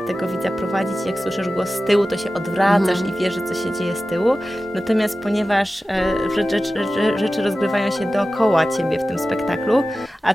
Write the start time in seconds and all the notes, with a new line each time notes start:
Already playing: A#2 F4 D5
0.11 C3 A3 E4 E5
1.04 G3 G4 E5
1.15 A4
1.22 G4
1.31 A4
1.40 G4
1.48 A4
1.53 G3
1.57 G4
1.65 A4
1.75 G4
2.01 F2 A3 F4 F5
5.96 C3 E4 G4 E5 C6
6.36 C5 G5
6.76 C3 D4 G4 E5 C6
7.16 C5 G5
7.55 C3 C4 G4 E5 C6
7.96 B3 C5 G5
8.35 C3 C4 G4 E5 C6
8.75 C5 G5
9.14 A2 D4 A4 E5 A5
9.55 C4 C5 G5 A5
9.95 A2 B3 A4 E5 A5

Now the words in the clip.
tego widza prowadzić. Jak słyszysz głos z tyłu, to się odwracasz mhm. i wiesz, że co się dzieje z tyłu. Natomiast ponieważ e, rzeczy, rzeczy, rzeczy rozgrywają się dookoła ciebie w tym spektaklu, a